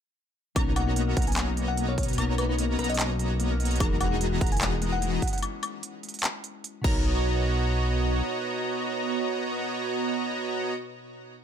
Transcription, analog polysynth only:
0.56 B3 F#4 C#5 D#5 A#5
1.17 B3 C#5 D#5 A#5
2.18 B3 F#4 C#5 D#5 A#5
2.79 B3 F#4 C#5 D#5 A#5
3.80 E3 B3 F#4 G#4
4.41 E3
6.84 B3 F#4 C#5 D#5 A#5

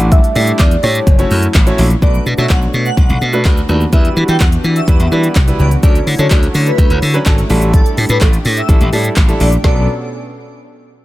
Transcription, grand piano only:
Already playing: A3 D4 E4 G4 D5
0.35 A3 D4 E4 G4 D5
0.83 A3 D4 E4 G4 D5
1.19 A3 C#4 E4 F#4 C#5
1.66 A3 C#4 E4 F#4 C#5
2.02 A3 D4 F#4 B4
2.38 A3 D4 F#4 C#5
3.33 A3 D4 F#4 B4
3.45 A3 D4 F#4 B4
3.69 A3 D4 F#4 B4
3.92 G3 D4 E4 B4
4.88 G3 D4 E4 B4
5.11 G3 D4 E4 B4
5.47 G3 D4 E4 B4
5.83 F#3 C#4 D4 A4
6.19 F#3 C#4 D4 A4
7.14 F#3 C#4 D4 B4
7.26 F#3 C#4 D4 A4
7.50 G3 D4 E4 A4
8.69 G3 D4 E4 A4
8.92 G3 D4 E4 A4
9.28 G3 D4 E4 A4
9.64 F#3 B3 D4 A4

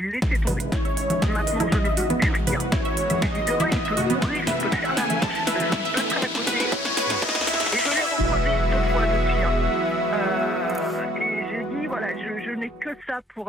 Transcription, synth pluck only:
0.22 E4
0.47 B4
0.72 E4
0.85 E5
1.10 E5
1.22 G#4
1.47 B4
1.60 E4
1.72 E4
1.85 E5
1.97 F#4
2.10 B3
2.22 E4
2.47 B4
2.72 E4
2.85 E5
3.10 E5
3.22 G#4
3.47 B4
3.60 E4
3.72 E4
3.85 E5
3.97 F#4
4.10 B3
4.22 E4
4.47 B4
4.72 E4
4.85 E5
5.10 E5
5.22 E4
5.47 B4
5.72 E4
5.85 E5
6.10 E5
6.22 E4
6.47 B4
6.72 E4
6.97 B4
7.22 E4
7.47 E4
7.72 E4
7.97 E4

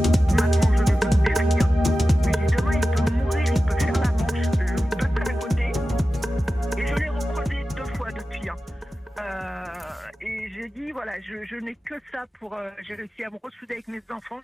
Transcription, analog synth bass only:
0.04 D#2
0.63 A#1
0.87 A#1
1.12 C#2
1.36 D#2
1.61 D#2
1.99 D#2
2.58 D#2
3.56 D#2
3.95 D#2
4.78 A#1
5.26 C#2
5.51 A#1
5.89 A#1
6.48 A#1
7.46 A#1
7.85 A#1
8.43 F1
8.68 F1
8.92 G#1
9.16 A#1
9.41 A#1
9.80 A#1
10.39 A#1
11.36 A#1
11.75 A#1
12.58 F1
13.07 G#1

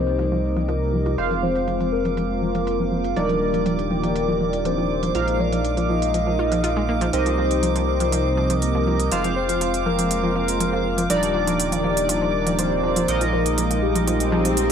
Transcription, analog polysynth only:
Already playing: C4 D#4 G4 A#4 D#5
1.18 G#3 C4 F4 C5 F5
3.16 G3 D4 D#4 A#4 D5
5.15 G#3 D#4 F4 A#4 F5
7.13 C4 D#4 G4 A#4 D#5
9.12 G#3 C4 F4 C5 F5
11.10 G3 D4 D#4 A#4 D5
13.08 G#3 D#4 F4 A#4 D#5

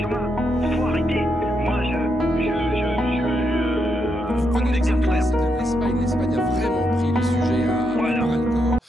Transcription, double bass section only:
0.11 E1
1.42 B1
2.20 E1
2.60 B1
4.03 E2
4.29 B1
5.59 F#1
6.38 B1
6.77 F#1
8.20 D#2
8.46 B1

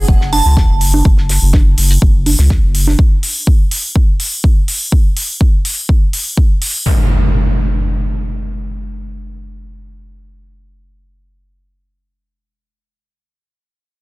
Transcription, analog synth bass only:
0.08 F#1
0.45 C#2
0.70 F#1
1.05 F#1
1.42 F#1
1.78 F#1
2.02 F#1
2.39 C#2
2.63 F#1

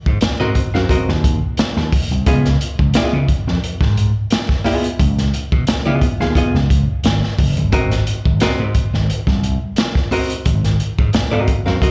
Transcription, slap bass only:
0.06 G#2
0.23 muted slap bass stroke
0.40 G#2
0.75 F#2
1.09 D#2
1.59 muted slap bass stroke
1.77 D#2
2.11 C2
2.27 C#2
2.79 C#2
2.95 muted slap bass stroke
3.13 C#3
3.47 F2
3.64 muted slap bass stroke
3.81 G#2
5.00 C#2
5.52 B2
5.68 muted slap bass stroke
5.86 C#3
6.20 D#2
6.36 muted slap bass stroke
6.54 C#2
7.04 G#1
7.39 F#1
7.57 G1
7.73 G#1
8.26 G#1
8.41 muted slap bass stroke
8.59 G#2
8.93 G#1
9.10 muted slap bass stroke
9.27 C2
10.46 G#1
10.99 G#2
11.14 muted slap bass stroke
11.32 G#2
11.66 F#2

